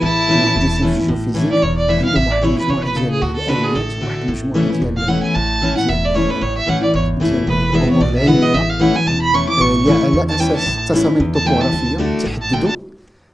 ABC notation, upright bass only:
X:1
M:4/4
L:1/8
Q:"Swing" 1/4=226
K:A
V:1 name="Upright bass" clef=bass
A,,,4 E,,,4 | A,,,4 E,,,4 | A,,,4 E,,,4 | D,,4 A,,,4 |
A,,,4 E,,,4 | A,,,4 E,,,4 | A,,,2 A,,,2 G,,,2 F,,,2 | E,,,4 B,,,4 |
A,,,4 E,,,4 | A,,,4 E,,4 | A,,,4 E,,4 | D,,4 A,,,4 |]